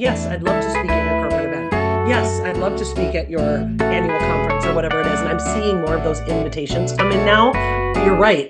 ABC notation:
X:1
M:4/4
L:1/8
Q:"Swing" 1/4=144
K:A
V:1 name="Pedal steel guitar"
z2 [EA] [GB] [EB]4 | [FA]6 z2 | z2 [FA] [GB]2 [Ac] [ce] [df]- | [df]6- [df] z |
z [Bd] [Ac]2 [FB]2 [DG] [FA] |]
V:2 name="Steel-string acoustic guitar"
[E,A,DEA] z [E,A,DEA] z [E,A,DEA] z [E,A,DEA] z | [C,E,A,CF] z [C,E,A,CF] z [C,E,A,CF] z [C,E,A,CF] z | [C,E,A,CF] z [C,E,A,CF] z [C,E,A,CF] z [C,E,A,CF] z | [D,F,A,CF] z [D,F,A,CF] z [D,F,A,CF] z [D,F,A,CF] z |
[B,,F,A,DF] z [B,,F,A,DF] z [B,,F,A,DF] z [B,,F,A,DF] z |]
V:3 name="Upright bass" clef=bass
E,,2 C,,2 D,,2 E,,2 | F,,4 C,,4 | A,,,4 E,,,4 | D,,4 A,,,4 |
B,,,4 F,,,4 |]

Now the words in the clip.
Yes, I'd love to speak at your corporate event. Yes, I'd love to speak at your annual conference or whatever it is. And I'm seeing more of those invitations come in now. But you're right.